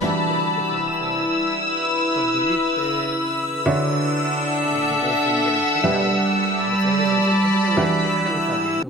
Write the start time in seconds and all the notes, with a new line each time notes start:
Already playing: G3 D5 A5 B5
0.03 E3 D4 E4 F#4 G4 E5 E6
0.91 B4
3.66 D3 D4 F#4 C#5 E5
4.16 F#5
4.26 A4 E5
5.84 G3 D4 G4 B4 E5
6.14 D5
6.55 A5
6.62 B5
7.77 E3 D4 E4 F#4 G4 E5 E6
8.77 B4